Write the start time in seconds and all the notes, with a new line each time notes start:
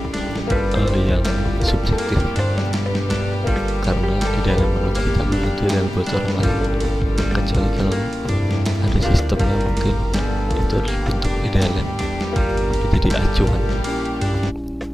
Already playing: G3 A#3 F4 G4 A4
0.13 D4, snare, ride
0.36 snare
0.47 G1 G3 A#3 F4, kick, ride
0.54 A4
0.71 ride
0.88 ride
1.09 kick
1.25 G3, snare, ride
1.59 A#3 F4, kick, ride
1.66 A4
1.84 snare
1.98 A#3, ride
2.20 ride
2.36 G2 D4, ride
2.58 snare
2.73 snare, ride
2.95 snare
3.10 D4, snare, ride
3.44 G1 G3 A#3 F4, kick, ride
3.51 A4
3.68 ride
3.84 snare, ride
4.21 G3, snare, ride
4.55 A#3 F4, kick, ride
4.63 A4
4.95 A#3, ride
5.32 F1 D4, ride
5.69 snare, ride
6.06 D4, snare, ride
6.28 snare
6.40 G1 G3 A#3 F4, kick, ride
6.48 A4
6.64 ride
6.80 ride
7.02 kick
7.18 G3, snare, ride
7.52 A#3 F4, kick, ride
7.59 A4
7.77 snare
7.92 A#3, ride
8.13 ride
8.29 G2 D4, ride
8.51 snare
8.66 snare, ride
8.88 A#1, snare
9.02 D2 A#3 D4 F4 G4, ride
9.37 G1 G3 A#3 F4 G4, kick, ride
9.41 G4 A#4
9.61 ride
9.77 snare, ride
10.14 G3 A4, snare, ride
10.48 A#3 F4, kick, ride
10.55 A4
10.88 A#3 G4, ride
11.25 F1 D4, ride
11.62 G4, snare, ride
11.99 D4, snare, ride
12.21 snare
12.33 G1 G3 A#3 F4, kick, ride
12.38 G4 A#4
12.57 ride
12.74 ride
12.94 kick
13.10 G3 A4, snare, ride
13.44 A#3 F4, kick, ride
13.51 A4
13.69 snare
13.84 A#3 G4, ride
14.05 ride
14.21 G2 D4, ride
14.43 snare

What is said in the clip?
uh, yang subjektif. Karena ideal yang menurut kita belum tentu ideal buat orang lain. Kecuali kalau ada sistemnya mungkin itu adalah bentuk ideal yang menjadi acuan